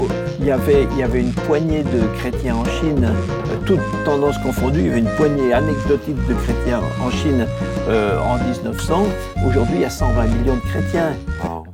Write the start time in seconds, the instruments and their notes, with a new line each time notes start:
Already playing: upright bass A#1
0.09 upright piano F4 A#4 C5, cowbell, high conga, short guiro
0.26 low conga, short guiro
0.41 upright bass F2, cowbell, long guiro
0.57 upright piano F4 A#4 C#5, high conga
0.73 upright bass A#1, upright piano F4 A#4 C#5 F5, cowbell, high conga, low conga, low timbale, short guiro
0.89 upright piano A#5, high conga, short guiro
1.05 upright bass A#1, cowbell, high conga, long guiro
1.21 high conga
1.37 upright piano F4 A#4 C5, cowbell, high conga, short guiro
1.53 short guiro
1.69 upright bass F2, cowbell, long guiro
1.85 upright piano F4 A#4 C5, high conga
2.01 upright bass A#1, upright piano F4 A#4 C#5, cowbell, high conga, short guiro
2.17 high conga, short guiro
2.33 upright bass A#1, cowbell, high conga, long guiro
2.49 high conga
2.65 upright piano F4 A#4 C#5, cowbell, high conga, high timbale, short guiro
2.76 high timbale
2.81 short guiro
2.86 high timbale
2.97 upright bass F2, cowbell, high conga, low timbale, long guiro
3.07 low timbale
3.13 upright piano F4 A#4 C#5, high conga
3.18 low timbale
3.28 upright bass A#1, upright piano F4 A#4 C#5, cowbell, low conga, low timbale, short guiro
3.40 low timbale
3.45 low conga, short guiro
3.50 low timbale
3.61 upright bass G#1, accordion A#4, high conga, long guiro
3.77 upright piano D#4 G#4 C5, accordion C5, high conga
3.93 upright piano D#4 G#4 C5, high conga, short guiro
4.09 short guiro
4.25 upright bass G#1, accordion F5, long guiro
4.56 upright bass D#2, upright piano D#4 G#4 C5, high conga, short guiro
4.73 high conga, short guiro
4.89 upright bass G#1, accordion D#5, high conga, long guiro
5.05 upright piano D#4 G#4 C5, accordion D#5, high conga
5.21 upright piano D#4 G#4 C5, high conga, short guiro
5.37 accordion C5, short guiro
5.53 upright bass G#1, accordion C5, long guiro
5.69 high conga
5.85 upright bass D#2, upright piano D#4 G#4 C5, high conga, short guiro
6.01 high conga, short guiro
6.17 upright bass A#1, accordion A#4, high conga, long guiro
6.33 upright piano C#4 F4 A#4, accordion G#4, high conga
6.49 upright piano C#4 F4 A#4, accordion A#4, high conga, short guiro
6.65 accordion D#5, short guiro
6.81 upright bass A#1, accordion C#5, long guiro
6.97 high conga
7.12 upright bass F2, upright piano C#4 F4 G#4, high conga, short guiro
7.28 high conga, short guiro
7.44 upright bass A#1, accordion C#5, high conga, long guiro
7.60 upright piano C#4 F4 A#4, high conga
7.76 upright piano C#4 F4 C#5, high conga, short guiro
7.92 accordion F5, short guiro
8.08 upright bass A#1, long guiro
8.40 upright bass F2, upright piano C#4 F4 C5, high conga, short guiro
8.56 high conga, short guiro
8.72 upright bass F#1, accordion A#4, high conga, long guiro
8.88 upright piano C#4 F#4 A#4, accordion C#5, high conga
9.04 upright piano C#4 F#4 A#4, high conga, short guiro
9.20 short guiro
9.36 upright bass F#1, accordion F5, long guiro
9.68 upright bass C#2, upright piano C#4 F#4 A#4, high conga, short guiro
9.84 high conga, short guiro
10.00 upright bass F#1, accordion D#5, high conga, long guiro
10.15 upright piano C#4 F#4 A#4
10.31 upright piano C#4 F#4 A#4, accordion C#5, high conga, short guiro
10.47 accordion C#5, short guiro
10.63 upright bass F#1, long guiro
10.80 high conga
10.95 upright bass C#2, upright piano C#4 F#4 A#4, high conga, short guiro
11.11 high conga, short guiro
11.27 upright bass D#2, accordion A#4, high conga, long guiro
11.43 upright piano D#4 F#4 A#4, accordion C#5, high conga